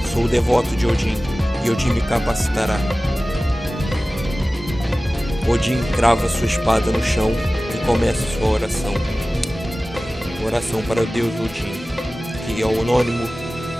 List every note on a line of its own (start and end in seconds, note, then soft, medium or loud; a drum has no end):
0.00 1.36 D#3 medium
0.00 1.36 A#3 medium
0.00 1.36 F4 medium
0.00 muted conga soft
0.00 high conga medium
0.00 cabasa soft
0.13 0.47 D#1 medium
0.13 0.26 C#5 medium
0.13 low conga loud
0.13 cabasa medium
0.27 cabasa soft
0.38 0.50 D#4 medium
0.38 kick loud
0.38 muted conga soft
0.38 cabasa medium
0.52 0.62 C#4 loud
0.52 high conga medium
0.52 cabasa soft
0.63 0.98 A#1 medium
0.63 high conga medium
0.63 cabasa medium
0.77 0.88 C#4 medium
0.77 muted conga soft
0.77 cabasa soft
0.89 1.01 D#4 medium
0.89 kick loud
0.89 cross-stick loud
0.89 low conga loud
0.89 cabasa medium
1.02 1.35 D#1 medium
1.02 1.13 D#4 medium
1.02 kick medium
1.02 high conga medium
1.02 cabasa soft
1.14 1.21 D#4 medium
1.14 cabasa loud
1.27 1.38 F4 medium
1.27 muted conga soft
1.27 cabasa soft
1.39 1.50 D#1 loud
1.39 9.42 F#3 medium
1.39 9.42 C#4 medium
1.39 1.52 F#4 medium
1.39 5.39 G#4 medium
1.39 1.79 C#5 loud
1.39 kick loud
1.39 cabasa medium
1.64 1.76 F#4 medium
1.64 muted conga medium
1.64 cabasa medium
1.77 2.11 D#1 medium
1.77 2.10 D#5 loud
1.77 high conga medium
1.77 low conga medium
1.77 cabasa soft
1.89 2.01 C#5 medium
1.89 kick loud
1.89 cross-stick medium
1.89 cabasa medium
2.03 muted conga soft
2.03 high conga medium
2.08 2.16 G#5 medium
2.15 2.49 D#1 medium
2.15 2.27 C#5 medium
2.15 2.67 F#5 loud
2.15 cross-stick medium
2.15 low conga loud
2.15 cabasa medium
2.29 cabasa soft
2.40 2.52 F#4 medium
2.40 kick loud
2.40 muted conga soft
2.40 high conga medium
2.40 low conga medium
2.40 cabasa medium
2.53 2.64 F4 loud
2.53 cabasa soft
2.65 2.99 A#1 medium
2.65 2.92 D#5 loud
2.65 high conga loud
2.65 cabasa medium
2.78 2.89 F5 medium
2.78 muted conga soft
2.78 cabasa soft
2.90 3.15 C#5 medium
2.90 kick loud
2.90 cross-stick loud
2.90 cabasa medium
3.03 3.37 D#1 medium
3.03 3.15 C#5 medium
3.03 kick medium
3.03 high conga medium
3.03 low conga medium
3.03 cabasa soft
3.16 4.13 D#5 loud
3.16 cabasa medium
3.29 3.40 A#4 medium
3.29 muted conga soft
3.29 cabasa soft
3.41 3.51 D#1 loud
3.41 3.53 F#4 medium
3.41 kick loud
3.41 cabasa soft
3.66 3.78 F#4 medium
3.66 muted conga medium
3.66 cabasa medium
3.79 4.13 D#1 medium
3.79 high conga medium
3.79 low conga medium
3.79 cabasa soft
3.91 4.03 C#5 medium
3.91 kick loud
3.91 cross-stick loud
3.91 cabasa soft
4.05 muted conga soft
4.05 high conga medium
4.05 cabasa soft
4.17 4.51 D#1 medium
4.17 4.29 C#5 medium
4.17 low conga loud
4.17 cabasa medium
4.30 cabasa soft
4.42 4.54 F#4 medium
4.42 kick loud
4.42 muted conga medium
4.42 cabasa medium
4.55 4.66 F4 loud
4.55 cabasa soft
4.67 5.01 A#1 medium
4.67 high conga medium
4.67 cabasa medium
4.80 4.91 F5 medium
4.80 muted conga soft
4.80 cabasa soft
4.92 kick loud
4.92 cross-stick loud
4.92 low conga loud
4.92 cabasa medium
5.05 5.39 D#1 medium
5.05 5.16 C#5 medium
5.05 kick medium
5.05 high conga medium
5.05 cabasa soft
5.18 cabasa medium
5.30 5.42 A#4 medium
5.30 muted conga soft
5.30 cabasa soft
5.42 5.53 D#1 loud
5.42 5.55 F#4 medium
5.42 5.82 C#5 loud
5.42 kick loud
5.42 cabasa soft
5.68 5.80 F#4 medium
5.68 muted conga medium
5.68 cabasa medium
5.81 6.14 D#1 medium
5.81 6.43 D#5 loud
5.81 high conga medium
5.81 low conga medium
5.81 cabasa soft
5.93 6.05 C#5 medium
5.93 kick loud
5.93 cross-stick loud
5.93 cabasa soft
6.06 muted conga soft
6.06 high conga medium
6.18 6.52 D#1 medium
6.18 6.30 C#5 medium
6.18 cross-stick medium
6.18 low conga loud
6.18 cabasa medium
6.32 cabasa soft
6.43 6.55 F#4 medium
6.43 8.92 D#5 loud
6.43 kick loud
6.43 muted conga medium
6.43 high conga medium
6.43 low conga loud
6.43 cabasa soft
6.57 6.68 F4 loud
6.57 cabasa soft
6.69 7.03 A#1 medium
6.69 high conga medium
6.69 cabasa medium
6.82 6.93 F5 medium
6.82 muted conga soft
6.82 cabasa soft
6.94 kick loud
6.94 cross-stick loud
6.94 cabasa medium
7.06 7.40 D#1 medium
7.06 7.18 C#5 medium
7.06 kick medium
7.06 high conga medium
7.06 low conga medium
7.06 cabasa soft
7.20 cabasa medium
7.32 7.43 A#4 medium
7.32 muted conga medium
7.32 cabasa soft
7.44 7.55 D#1 loud
7.44 7.57 F#4 medium
7.44 kick loud
7.44 cabasa medium
7.58 cabasa soft
7.70 7.81 F#4 medium
7.70 muted conga medium
7.70 cabasa medium
7.82 8.16 D#1 medium
7.82 high conga medium
7.82 low conga medium
7.82 cabasa soft
7.95 8.07 C#5 medium
7.95 kick loud
7.95 cross-stick loud
7.95 cabasa soft
8.07 muted conga soft
8.07 high conga medium
8.19 8.54 D#1 medium
8.19 8.32 C#5 medium
8.19 low conga loud
8.19 cabasa medium
8.34 cabasa soft
8.45 8.57 F#4 medium
8.45 kick loud
8.45 muted conga medium
8.45 cabasa medium
8.58 8.69 F4 loud
8.58 high conga medium
8.58 cabasa soft
8.70 9.04 D#1 medium
8.70 high conga medium
8.70 low conga medium
8.70 cabasa medium
8.83 8.95 F5 medium
8.83 muted conga soft
8.83 cabasa soft
8.96 kick loud
8.96 cross-stick loud
8.96 high tom medium
8.96 low conga loud
8.96 cabasa medium
9.08 9.42 D#1 medium
9.08 9.20 C#5 medium
9.08 kick medium
9.08 high tom medium
9.08 high conga medium
9.08 cabasa soft
9.21 mid tom medium
9.21 cabasa medium
9.34 9.45 A#4 medium
9.34 mid tom medium
9.34 muted conga medium
9.34 cabasa soft
9.46 13.74 D#3 medium
9.46 13.46 A#3 medium
9.46 13.74 F4 medium
9.46 impact medium
9.46 cabasa soft
9.60 cabasa soft
9.72 cabasa medium
9.85 cabasa soft
9.96 cross-stick loud
9.96 cabasa soft
10.10 cabasa soft
10.21 cross-stick medium
10.21 cabasa medium
10.36 cabasa soft
10.47 cabasa soft
10.61 cabasa soft
10.73 cabasa medium
10.86 cabasa soft
10.98 cross-stick loud
10.98 cabasa soft
11.23 cabasa medium
11.36 cabasa soft
11.48 cabasa soft
11.61 cabasa soft
11.73 cabasa medium
11.87 cabasa soft
11.98 cross-stick loud
11.98 cabasa soft
12.12 cabasa soft
12.24 cabasa medium
12.37 cabasa soft
12.49 cabasa medium
12.62 cabasa soft
12.74 cabasa medium
12.88 cabasa soft
12.99 cross-stick loud
12.99 cabasa medium
13.25 cabasa medium
13.38 cabasa soft
13.50 13.74 G#3 medium
13.50 cabasa medium
13.63 cabasa soft